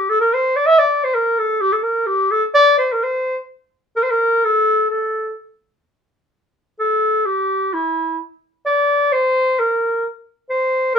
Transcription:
clarinet
Already playing: G4
0.09 A4
0.21 A#4
0.34 C5
0.56 D5
0.66 E5
0.79 D5
1.04 C5
1.14 A#4
1.39 A4
1.61 G4
1.73 A4
1.83 A#4
2.07 G4
2.31 A4
2.54 D5
2.78 C5
2.92 A#4
3.03 C5
3.96 A#4
4.03 C5
4.10 A#4
4.44 A4
4.90 A4
6.80 A4
7.26 G4
7.73 E4
8.66 D5
9.12 C5
9.59 A#4
10.50 C5
10.95 A#4

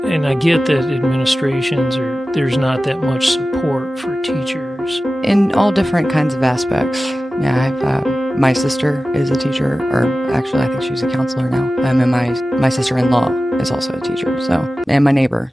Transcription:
grand piano
0.03 C4
0.29 G4
0.54 C4
0.78 F4
1.03 C4
1.52 F4
1.77 C4
2.27 F4
2.52 C4
2.77 G4
3.02 C4
3.28 F4
3.53 C4
4.03 F4
4.28 C4
4.79 F4
5.04 C4
5.30 G4
5.54 C4
5.80 F4
6.04 C4
6.55 F4
6.81 C4
7.31 F4
7.56 C4
7.81 G4
8.05 C4
8.30 F4
8.56 C4
9.05 F4
9.31 C4
9.80 F4
10.03 C4
10.28 G4
10.53 C4
10.78 F4
11.02 C4
11.52 F4
11.77 C4
12.28 F4
12.52 C4
12.77 G4
13.02 C4
13.27 F4
13.52 C4
14.01 F4
14.26 C4
14.77 F4

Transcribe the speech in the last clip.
And I get that administrations are, there's not that much support for teachers. In all different kinds of aspects. Yeah, I've, uh, my sister is a teacher, or actually I think she's a counselor now. Um, and my, my sister-in-law is also a teacher. So, and my neighbor.